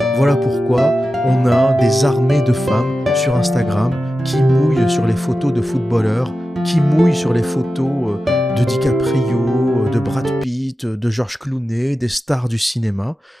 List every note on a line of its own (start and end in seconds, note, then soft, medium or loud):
0.00 1.50 A#2 medium
0.00 0.74 D5 medium
0.28 0.77 G4 soft
0.53 1.54 F4 soft
0.78 1.55 G4 soft
0.78 1.14 E5 medium
1.03 1.55 A#3 soft
1.14 1.51 F5 medium
1.27 1.54 G3 soft
1.52 3.05 C3 medium
1.52 2.28 E5 medium
1.79 2.30 G4 medium
2.05 3.09 F4 soft
2.30 3.09 G4 soft
2.30 2.67 D5 medium
2.57 3.09 G3 soft
2.68 3.06 C5 medium
2.83 3.09 C4 soft
3.06 3.88 D3 medium
3.06 4.29 D5 loud
3.35 3.60 F3 soft
3.61 3.88 F3 soft
3.61 3.88 A3 soft
3.92 4.76 C3 medium
4.19 4.48 E3 soft
4.33 4.76 G4 medium
4.49 4.76 E3 soft
4.49 4.76 C4 soft
4.77 6.54 F3 medium
4.77 6.09 F4 medium
5.07 5.67 A3 soft
5.37 5.97 G3 soft
5.69 6.26 A3 soft
5.98 6.58 C4 soft
6.27 6.57 A3 soft
6.56 8.22 F3 medium
6.78 7.20 A3 soft
6.99 7.41 C4 soft
6.99 8.22 A4 medium
7.22 7.63 A3 soft
7.42 7.85 C4 soft
7.64 8.07 A3 soft
7.86 8.27 C4 soft
8.08 8.28 A3 soft
8.27 9.82 C3 medium
8.27 8.66 D5 medium
8.49 9.26 G3 soft
8.67 9.46 G4 soft
8.67 9.05 C5 medium
8.89 9.66 E4 soft
9.06 9.86 C4 soft
9.06 9.82 A#4 medium
9.28 9.86 G3 soft
9.47 9.86 G4 soft
9.67 9.86 E4 soft
9.86 10.44 C#3 medium
10.05 10.44 G3 soft
10.25 10.44 G4 soft
10.25 10.44 A4 medium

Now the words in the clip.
Voilà pourquoi on a des armées de femmes sur Instagram qui mouillent sur les photos de footballeurs, qui mouillent sur les photos euh, de DiCaprio, euh, de Brad Pitt, euh, de George Clooney, des stars du cinéma,